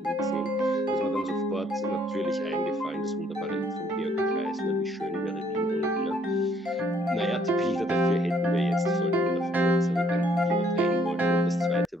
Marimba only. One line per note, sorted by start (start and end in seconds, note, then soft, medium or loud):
0.18 0.36 G#3 medium
0.59 0.78 C4 medium
1.01 1.19 C#4 medium
1.28 1.47 G#3 medium
1.83 2.02 G#3 medium
2.25 2.43 C4 medium
2.66 2.84 C#4 soft
2.94 3.12 G#3 medium
3.49 3.67 G3 medium
3.90 4.08 A3 medium
4.31 4.49 C4 medium
4.59 4.77 G3 medium
5.14 5.32 G3 medium
5.55 5.73 A3 medium
5.96 6.14 C4 medium
6.24 6.42 G3 medium
6.79 6.97 F3 medium
7.21 7.38 G3 medium
7.62 7.80 C4 medium
7.90 8.07 F3 medium
8.44 8.62 F3 medium
8.85 9.03 G3 medium
9.26 9.45 C4 medium
9.54 9.72 F3 medium
10.09 10.27 F3 medium
10.50 10.68 G#3 medium
10.92 11.10 C4 medium
11.19 11.37 F3 medium
11.74 11.85 F3 medium